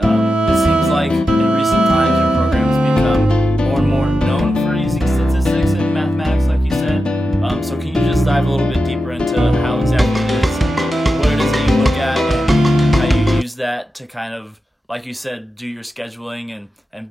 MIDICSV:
0, 0, Header, 1, 5, 480
1, 0, Start_track
1, 0, Key_signature, 0, "minor"
1, 0, Tempo, 622407
1, 22, Time_signature, 4, 2, 24, 8
1, 10360, End_track
2, 0, Start_track
2, 0, Title_t, "Tenor saxophone"
2, 0, Program_c, 0, 66
2, 20, Note_on_c, 0, 64, 120
2, 951, Note_off_c, 0, 64, 0
2, 987, Note_on_c, 0, 64, 108
2, 1951, Note_on_c, 0, 60, 101
2, 1963, Note_off_c, 0, 64, 0
2, 2699, Note_off_c, 0, 60, 0
2, 2901, Note_on_c, 0, 62, 77
2, 3591, Note_off_c, 0, 62, 0
2, 7228, Note_on_c, 0, 59, 79
2, 7462, Note_on_c, 0, 60, 84
2, 7473, Note_off_c, 0, 59, 0
2, 8056, Note_on_c, 0, 62, 91
2, 8067, Note_off_c, 0, 60, 0
2, 8416, Note_off_c, 0, 62, 0
2, 8420, Note_on_c, 0, 64, 82
2, 8668, Note_on_c, 0, 62, 92
2, 8680, Note_off_c, 0, 64, 0
2, 9006, Note_on_c, 0, 60, 90
2, 9017, Note_off_c, 0, 62, 0
2, 9382, Note_on_c, 0, 64, 87
2, 9394, Note_off_c, 0, 60, 0
2, 9624, Note_off_c, 0, 64, 0
2, 9631, Note_on_c, 0, 65, 106
2, 10077, Note_off_c, 0, 65, 0
2, 10113, Note_on_c, 0, 65, 85
2, 10357, Note_off_c, 0, 65, 0
2, 10360, End_track
3, 0, Start_track
3, 0, Title_t, "Nylon-string guitar"
3, 0, Program_c, 1, 24
3, 18, Note_on_c, 1, 45, 52
3, 21, Note_on_c, 1, 55, 49
3, 23, Note_on_c, 1, 60, 54
3, 26, Note_on_c, 1, 64, 55
3, 246, Note_off_c, 1, 55, 0
3, 247, Note_off_c, 1, 60, 0
3, 249, Note_off_c, 1, 64, 0
3, 366, Note_on_c, 1, 55, 61
3, 372, Note_on_c, 1, 60, 56
3, 377, Note_on_c, 1, 64, 70
3, 477, Note_off_c, 1, 45, 0
3, 506, Note_on_c, 1, 52, 52
3, 576, Note_off_c, 1, 55, 0
3, 579, Note_off_c, 1, 60, 0
3, 580, Note_off_c, 1, 64, 0
3, 627, Note_on_c, 1, 55, 55
3, 632, Note_on_c, 1, 60, 55
3, 635, Note_on_c, 1, 64, 70
3, 826, Note_off_c, 1, 55, 0
3, 829, Note_off_c, 1, 60, 0
3, 830, Note_off_c, 1, 64, 0
3, 845, Note_on_c, 1, 55, 59
3, 848, Note_on_c, 1, 60, 65
3, 852, Note_on_c, 1, 64, 74
3, 935, Note_off_c, 1, 55, 0
3, 937, Note_off_c, 1, 60, 0
3, 938, Note_off_c, 1, 64, 0
3, 960, Note_off_c, 1, 52, 0
3, 983, Note_on_c, 1, 45, 55
3, 986, Note_on_c, 1, 55, 49
3, 986, Note_on_c, 1, 60, 55
3, 989, Note_on_c, 1, 64, 54
3, 1209, Note_off_c, 1, 55, 0
3, 1210, Note_off_c, 1, 60, 0
3, 1210, Note_off_c, 1, 64, 0
3, 1324, Note_on_c, 1, 55, 60
3, 1328, Note_on_c, 1, 60, 60
3, 1331, Note_on_c, 1, 64, 69
3, 1439, Note_off_c, 1, 45, 0
3, 1461, Note_on_c, 1, 52, 53
3, 1535, Note_off_c, 1, 55, 0
3, 1537, Note_off_c, 1, 60, 0
3, 1538, Note_off_c, 1, 64, 0
3, 1586, Note_on_c, 1, 55, 62
3, 1589, Note_on_c, 1, 60, 72
3, 1592, Note_on_c, 1, 64, 72
3, 1906, Note_off_c, 1, 55, 0
3, 1906, Note_off_c, 1, 60, 0
3, 1909, Note_off_c, 1, 64, 0
3, 1918, Note_off_c, 1, 52, 0
3, 1939, Note_on_c, 1, 50, 48
3, 1945, Note_on_c, 1, 57, 48
3, 1947, Note_on_c, 1, 60, 52
3, 1953, Note_on_c, 1, 65, 56
3, 2264, Note_off_c, 1, 57, 0
3, 2266, Note_off_c, 1, 60, 0
3, 2268, Note_off_c, 1, 65, 0
3, 2282, Note_on_c, 1, 57, 63
3, 2287, Note_on_c, 1, 60, 64
3, 2289, Note_on_c, 1, 65, 75
3, 2398, Note_off_c, 1, 50, 0
3, 2494, Note_off_c, 1, 57, 0
3, 2497, Note_off_c, 1, 60, 0
3, 2497, Note_off_c, 1, 65, 0
3, 2542, Note_on_c, 1, 57, 60
3, 2547, Note_on_c, 1, 60, 58
3, 2550, Note_on_c, 1, 65, 72
3, 2744, Note_off_c, 1, 57, 0
3, 2745, Note_off_c, 1, 60, 0
3, 2748, Note_off_c, 1, 65, 0
3, 2762, Note_on_c, 1, 53, 65
3, 2765, Note_on_c, 1, 59, 65
3, 2770, Note_on_c, 1, 62, 73
3, 2899, Note_on_c, 1, 43, 53
3, 3214, Note_off_c, 1, 53, 0
3, 3214, Note_off_c, 1, 59, 0
3, 3217, Note_off_c, 1, 62, 0
3, 3245, Note_on_c, 1, 53, 70
3, 3248, Note_on_c, 1, 59, 66
3, 3250, Note_on_c, 1, 62, 67
3, 3356, Note_off_c, 1, 43, 0
3, 3375, Note_on_c, 1, 50, 54
3, 3456, Note_off_c, 1, 53, 0
3, 3456, Note_off_c, 1, 59, 0
3, 3458, Note_off_c, 1, 62, 0
3, 3510, Note_on_c, 1, 53, 63
3, 3513, Note_on_c, 1, 59, 52
3, 3518, Note_on_c, 1, 62, 65
3, 3827, Note_off_c, 1, 53, 0
3, 3830, Note_off_c, 1, 59, 0
3, 3831, Note_off_c, 1, 62, 0
3, 3835, Note_off_c, 1, 50, 0
3, 3866, Note_on_c, 1, 48, 53
3, 3868, Note_on_c, 1, 52, 57
3, 3870, Note_on_c, 1, 59, 52
3, 3872, Note_on_c, 1, 62, 61
3, 4089, Note_off_c, 1, 52, 0
3, 4091, Note_off_c, 1, 59, 0
3, 4092, Note_off_c, 1, 62, 0
3, 4206, Note_on_c, 1, 52, 66
3, 4209, Note_on_c, 1, 59, 61
3, 4214, Note_on_c, 1, 62, 78
3, 4321, Note_off_c, 1, 48, 0
3, 4346, Note_on_c, 1, 43, 52
3, 4416, Note_off_c, 1, 52, 0
3, 4418, Note_off_c, 1, 59, 0
3, 4419, Note_off_c, 1, 62, 0
3, 4467, Note_on_c, 1, 52, 65
3, 4472, Note_on_c, 1, 59, 66
3, 4478, Note_on_c, 1, 62, 62
3, 4786, Note_off_c, 1, 52, 0
3, 4789, Note_off_c, 1, 59, 0
3, 4791, Note_off_c, 1, 62, 0
3, 4800, Note_off_c, 1, 43, 0
3, 4824, Note_on_c, 1, 48, 47
3, 4827, Note_on_c, 1, 52, 54
3, 4831, Note_on_c, 1, 62, 55
3, 4834, Note_on_c, 1, 59, 59
3, 5049, Note_off_c, 1, 52, 0
3, 5051, Note_off_c, 1, 59, 0
3, 5052, Note_off_c, 1, 62, 0
3, 5174, Note_on_c, 1, 52, 58
3, 5180, Note_on_c, 1, 62, 69
3, 5181, Note_on_c, 1, 59, 69
3, 5280, Note_off_c, 1, 48, 0
3, 5310, Note_on_c, 1, 43, 54
3, 5381, Note_off_c, 1, 52, 0
3, 5382, Note_off_c, 1, 59, 0
3, 5383, Note_off_c, 1, 62, 0
3, 5439, Note_on_c, 1, 52, 60
3, 5442, Note_on_c, 1, 59, 56
3, 5445, Note_on_c, 1, 62, 70
3, 5752, Note_off_c, 1, 52, 0
3, 5753, Note_off_c, 1, 59, 0
3, 5755, Note_off_c, 1, 62, 0
3, 5762, Note_off_c, 1, 43, 0
3, 5789, Note_on_c, 1, 52, 51
3, 5793, Note_on_c, 1, 56, 46
3, 5796, Note_on_c, 1, 62, 53
3, 5797, Note_on_c, 1, 65, 56
3, 6013, Note_off_c, 1, 56, 0
3, 6014, Note_off_c, 1, 62, 0
3, 6015, Note_off_c, 1, 65, 0
3, 6132, Note_on_c, 1, 56, 64
3, 6136, Note_on_c, 1, 62, 61
3, 6138, Note_on_c, 1, 65, 69
3, 6242, Note_off_c, 1, 52, 0
3, 6269, Note_on_c, 1, 47, 53
3, 6339, Note_off_c, 1, 56, 0
3, 6341, Note_off_c, 1, 62, 0
3, 6342, Note_off_c, 1, 65, 0
3, 6396, Note_on_c, 1, 56, 59
3, 6400, Note_on_c, 1, 62, 61
3, 6402, Note_on_c, 1, 65, 57
3, 6591, Note_off_c, 1, 56, 0
3, 6592, Note_off_c, 1, 62, 0
3, 6594, Note_off_c, 1, 65, 0
3, 6616, Note_on_c, 1, 56, 60
3, 6620, Note_on_c, 1, 62, 67
3, 6623, Note_on_c, 1, 65, 69
3, 6701, Note_off_c, 1, 56, 0
3, 6703, Note_off_c, 1, 62, 0
3, 6705, Note_off_c, 1, 65, 0
3, 6722, Note_off_c, 1, 47, 0
3, 6745, Note_on_c, 1, 52, 51
3, 6750, Note_on_c, 1, 56, 47
3, 6751, Note_on_c, 1, 62, 47
3, 6755, Note_on_c, 1, 65, 63
3, 6971, Note_off_c, 1, 56, 0
3, 6972, Note_off_c, 1, 62, 0
3, 6974, Note_off_c, 1, 65, 0
3, 7091, Note_on_c, 1, 56, 65
3, 7097, Note_on_c, 1, 62, 56
3, 7098, Note_on_c, 1, 65, 64
3, 7201, Note_off_c, 1, 52, 0
3, 7227, Note_on_c, 1, 47, 50
3, 7300, Note_off_c, 1, 56, 0
3, 7300, Note_off_c, 1, 62, 0
3, 7302, Note_off_c, 1, 65, 0
3, 7350, Note_on_c, 1, 56, 52
3, 7355, Note_on_c, 1, 62, 63
3, 7358, Note_on_c, 1, 65, 68
3, 7668, Note_off_c, 1, 56, 0
3, 7671, Note_off_c, 1, 62, 0
3, 7671, Note_off_c, 1, 65, 0
3, 7681, Note_off_c, 1, 47, 0
3, 7704, Note_on_c, 1, 57, 51
3, 7705, Note_on_c, 1, 60, 43
3, 7709, Note_on_c, 1, 67, 54
3, 7712, Note_on_c, 1, 71, 58
3, 7845, Note_off_c, 1, 60, 0
3, 7846, Note_off_c, 1, 67, 0
3, 7849, Note_off_c, 1, 71, 0
3, 7936, Note_on_c, 1, 60, 61
3, 7939, Note_on_c, 1, 67, 65
3, 7940, Note_on_c, 1, 71, 62
3, 8160, Note_off_c, 1, 57, 0
3, 8184, Note_on_c, 1, 52, 54
3, 8262, Note_off_c, 1, 60, 0
3, 8263, Note_off_c, 1, 67, 0
3, 8264, Note_off_c, 1, 71, 0
3, 8304, Note_on_c, 1, 60, 57
3, 8309, Note_on_c, 1, 67, 55
3, 8313, Note_on_c, 1, 71, 59
3, 8640, Note_off_c, 1, 52, 0
3, 8662, Note_on_c, 1, 57, 48
3, 8746, Note_off_c, 1, 60, 0
3, 8748, Note_off_c, 1, 67, 0
3, 8750, Note_off_c, 1, 71, 0
3, 8788, Note_on_c, 1, 60, 62
3, 8791, Note_on_c, 1, 67, 60
3, 8793, Note_on_c, 1, 71, 66
3, 8988, Note_off_c, 1, 60, 0
3, 8990, Note_off_c, 1, 67, 0
3, 8990, Note_off_c, 1, 71, 0
3, 9009, Note_on_c, 1, 60, 66
3, 9012, Note_on_c, 1, 67, 60
3, 9018, Note_on_c, 1, 71, 73
3, 9119, Note_off_c, 1, 57, 0
3, 9146, Note_on_c, 1, 52, 54
3, 9339, Note_off_c, 1, 60, 0
3, 9339, Note_off_c, 1, 67, 0
3, 9343, Note_off_c, 1, 71, 0
3, 9373, Note_on_c, 1, 60, 58
3, 9377, Note_on_c, 1, 67, 57
3, 9380, Note_on_c, 1, 71, 66
3, 9581, Note_off_c, 1, 60, 0
3, 9583, Note_off_c, 1, 67, 0
3, 9584, Note_off_c, 1, 71, 0
3, 9602, Note_off_c, 1, 52, 0
3, 9624, Note_on_c, 1, 50, 49
3, 9626, Note_on_c, 1, 53, 49
3, 9628, Note_on_c, 1, 60, 48
3, 9946, Note_off_c, 1, 53, 0
3, 9948, Note_off_c, 1, 60, 0
3, 9969, Note_on_c, 1, 53, 61
3, 9973, Note_on_c, 1, 60, 68
3, 9976, Note_on_c, 1, 64, 69
3, 10081, Note_off_c, 1, 50, 0
3, 10179, Note_off_c, 1, 53, 0
3, 10181, Note_off_c, 1, 60, 0
3, 10182, Note_off_c, 1, 64, 0
3, 10232, Note_on_c, 1, 53, 52
3, 10236, Note_on_c, 1, 60, 59
3, 10240, Note_on_c, 1, 64, 69
3, 10360, Note_off_c, 1, 53, 0
3, 10360, Note_off_c, 1, 60, 0
3, 10360, Note_off_c, 1, 64, 0
3, 10360, End_track
4, 0, Start_track
4, 0, Title_t, "Upright bass"
4, 0, Program_c, 2, 32
4, 19, Note_on_c, 2, 45, 100
4, 327, Note_off_c, 2, 45, 0
4, 366, Note_on_c, 2, 40, 89
4, 475, Note_off_c, 2, 40, 0
4, 499, Note_on_c, 2, 40, 105
4, 909, Note_off_c, 2, 40, 0
4, 981, Note_on_c, 2, 45, 92
4, 1288, Note_off_c, 2, 45, 0
4, 1327, Note_on_c, 2, 57, 77
4, 1436, Note_off_c, 2, 57, 0
4, 1463, Note_on_c, 2, 40, 97
4, 1769, Note_off_c, 2, 40, 0
4, 1809, Note_on_c, 2, 40, 86
4, 1917, Note_off_c, 2, 40, 0
4, 1944, Note_on_c, 2, 38, 98
4, 2249, Note_off_c, 2, 38, 0
4, 2285, Note_on_c, 2, 33, 87
4, 2394, Note_off_c, 2, 33, 0
4, 2424, Note_on_c, 2, 32, 102
4, 2831, Note_off_c, 2, 32, 0
4, 2901, Note_on_c, 2, 31, 103
4, 3207, Note_off_c, 2, 31, 0
4, 3248, Note_on_c, 2, 43, 83
4, 3356, Note_off_c, 2, 43, 0
4, 3384, Note_on_c, 2, 38, 98
4, 3689, Note_off_c, 2, 38, 0
4, 3729, Note_on_c, 2, 35, 74
4, 3837, Note_off_c, 2, 35, 0
4, 3859, Note_on_c, 2, 36, 100
4, 4166, Note_off_c, 2, 36, 0
4, 4207, Note_on_c, 2, 43, 86
4, 4315, Note_off_c, 2, 43, 0
4, 4338, Note_on_c, 2, 43, 98
4, 4748, Note_off_c, 2, 43, 0
4, 4819, Note_on_c, 2, 36, 101
4, 5126, Note_off_c, 2, 36, 0
4, 5166, Note_on_c, 2, 48, 85
4, 5275, Note_off_c, 2, 48, 0
4, 5307, Note_on_c, 2, 43, 95
4, 5611, Note_off_c, 2, 43, 0
4, 5651, Note_on_c, 2, 43, 83
4, 5758, Note_off_c, 2, 43, 0
4, 5780, Note_on_c, 2, 40, 107
4, 6087, Note_off_c, 2, 40, 0
4, 6128, Note_on_c, 2, 35, 91
4, 6236, Note_off_c, 2, 35, 0
4, 6267, Note_on_c, 2, 35, 94
4, 6673, Note_off_c, 2, 35, 0
4, 6742, Note_on_c, 2, 40, 102
4, 7049, Note_off_c, 2, 40, 0
4, 7089, Note_on_c, 2, 52, 78
4, 7197, Note_off_c, 2, 52, 0
4, 7222, Note_on_c, 2, 35, 90
4, 7325, Note_off_c, 2, 35, 0
4, 7349, Note_on_c, 2, 40, 82
4, 7451, Note_off_c, 2, 40, 0
4, 7456, Note_on_c, 2, 38, 68
4, 7563, Note_off_c, 2, 38, 0
4, 7568, Note_on_c, 2, 35, 83
4, 7683, Note_off_c, 2, 35, 0
4, 7701, Note_on_c, 2, 33, 101
4, 8008, Note_off_c, 2, 33, 0
4, 8032, Note_on_c, 2, 40, 86
4, 8147, Note_off_c, 2, 40, 0
4, 8183, Note_on_c, 2, 40, 94
4, 8591, Note_off_c, 2, 40, 0
4, 8662, Note_on_c, 2, 33, 95
4, 8969, Note_off_c, 2, 33, 0
4, 8992, Note_on_c, 2, 45, 85
4, 9108, Note_off_c, 2, 45, 0
4, 9143, Note_on_c, 2, 40, 89
4, 9450, Note_off_c, 2, 40, 0
4, 9477, Note_on_c, 2, 36, 80
4, 9591, Note_off_c, 2, 36, 0
4, 9626, Note_on_c, 2, 38, 107
4, 9932, Note_off_c, 2, 38, 0
4, 9956, Note_on_c, 2, 33, 86
4, 10070, Note_off_c, 2, 33, 0
4, 10108, Note_on_c, 2, 32, 101
4, 10360, Note_off_c, 2, 32, 0
4, 10360, End_track
5, 0, Start_track
5, 0, Title_t, "Drums"
5, 7702, Note_on_c, 9, 36, 66
5, 7703, Note_on_c, 9, 37, 62
5, 7703, Note_on_c, 9, 51, 50
5, 7779, Note_off_c, 9, 36, 0
5, 7780, Note_off_c, 9, 37, 0
5, 7780, Note_off_c, 9, 51, 0
5, 7828, Note_on_c, 9, 37, 62
5, 7905, Note_off_c, 9, 37, 0
5, 7935, Note_on_c, 9, 51, 49
5, 8012, Note_off_c, 9, 51, 0
5, 8046, Note_on_c, 9, 36, 71
5, 8046, Note_on_c, 9, 37, 68
5, 8046, Note_on_c, 9, 51, 54
5, 8123, Note_off_c, 9, 37, 0
5, 8123, Note_off_c, 9, 51, 0
5, 8124, Note_off_c, 9, 36, 0
5, 8179, Note_on_c, 9, 51, 48
5, 8182, Note_on_c, 9, 36, 75
5, 8256, Note_off_c, 9, 51, 0
5, 8259, Note_off_c, 9, 36, 0
5, 8308, Note_on_c, 9, 37, 73
5, 8385, Note_off_c, 9, 37, 0
5, 8416, Note_on_c, 9, 51, 47
5, 8493, Note_off_c, 9, 51, 0
5, 8526, Note_on_c, 9, 37, 68
5, 8526, Note_on_c, 9, 51, 47
5, 8527, Note_on_c, 9, 36, 71
5, 8603, Note_off_c, 9, 37, 0
5, 8603, Note_off_c, 9, 51, 0
5, 8605, Note_off_c, 9, 36, 0
5, 8663, Note_on_c, 9, 36, 71
5, 8663, Note_on_c, 9, 51, 51
5, 8740, Note_off_c, 9, 36, 0
5, 8740, Note_off_c, 9, 51, 0
5, 8789, Note_on_c, 9, 37, 58
5, 8867, Note_off_c, 9, 37, 0
5, 8894, Note_on_c, 9, 37, 69
5, 8894, Note_on_c, 9, 51, 48
5, 8971, Note_off_c, 9, 37, 0
5, 8971, Note_off_c, 9, 51, 0
5, 9009, Note_on_c, 9, 36, 64
5, 9009, Note_on_c, 9, 51, 47
5, 9086, Note_off_c, 9, 36, 0
5, 9086, Note_off_c, 9, 51, 0
5, 9143, Note_on_c, 9, 37, 73
5, 9143, Note_on_c, 9, 51, 52
5, 9144, Note_on_c, 9, 36, 91
5, 9220, Note_off_c, 9, 37, 0
5, 9220, Note_off_c, 9, 51, 0
5, 9221, Note_off_c, 9, 36, 0
5, 9377, Note_on_c, 9, 37, 63
5, 9377, Note_on_c, 9, 51, 47
5, 9454, Note_off_c, 9, 37, 0
5, 9454, Note_off_c, 9, 51, 0
5, 9491, Note_on_c, 9, 36, 62
5, 9492, Note_on_c, 9, 51, 45
5, 9568, Note_off_c, 9, 36, 0
5, 9570, Note_off_c, 9, 51, 0
5, 9626, Note_on_c, 9, 36, 72
5, 9628, Note_on_c, 9, 37, 65
5, 9628, Note_on_c, 9, 51, 47
5, 9703, Note_off_c, 9, 36, 0
5, 9705, Note_off_c, 9, 37, 0
5, 9705, Note_off_c, 9, 51, 0
5, 9752, Note_on_c, 9, 37, 64
5, 9829, Note_off_c, 9, 37, 0
5, 9861, Note_on_c, 9, 51, 45
5, 9938, Note_off_c, 9, 51, 0
5, 9972, Note_on_c, 9, 36, 72
5, 9974, Note_on_c, 9, 37, 69
5, 9974, Note_on_c, 9, 51, 46
5, 10049, Note_off_c, 9, 36, 0
5, 10052, Note_off_c, 9, 37, 0
5, 10052, Note_off_c, 9, 51, 0
5, 10107, Note_on_c, 9, 36, 85
5, 10109, Note_on_c, 9, 51, 42
5, 10184, Note_off_c, 9, 36, 0
5, 10186, Note_off_c, 9, 51, 0
5, 10233, Note_on_c, 9, 37, 63
5, 10310, Note_off_c, 9, 37, 0
5, 10360, End_track
0, 0, End_of_file